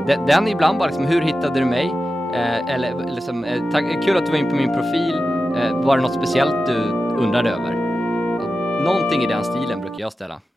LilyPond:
<<
  \new Staff \with { instrumentName = "Trumpet" } { \time 4/4 \key f \major \tempo 4 = 72 a'8 g'8 f'4 a'4. r8 | bes'4. f''8 ees''8 d''8 c''8 ees''8 | d''8 c''8 bes'4 d''4. r8 | }
  \new Staff \with { instrumentName = "Flugelhorn" } { \time 4/4 \key f \major f'4 d'8 c'4. c'8 f'8 | d'8 bes4 r8 c'4 f'4 | d'4 e'8 f'8 g'8 f'8 d'4 | }
  \new Staff \with { instrumentName = "French horn" } { \time 4/4 \key f \major c'4 c'4 c'4. r8 | d'2 c'4 c'4 | bes4 bes4 bes4. r8 | }
  \new Staff \with { instrumentName = "Euphonium" } { \clef bass \time 4/4 \key f \major f4 f4 f4. r8 | f2 f4 f4 | f4 f4 f4. r8 | }
  \new Staff \with { instrumentName = "Bass trombone" } { \clef bass \time 4/4 \key f \major f,2.~ f,8 r8 | bes,,2 a,,2 | bes,,2.~ bes,,8 r8 | }
>>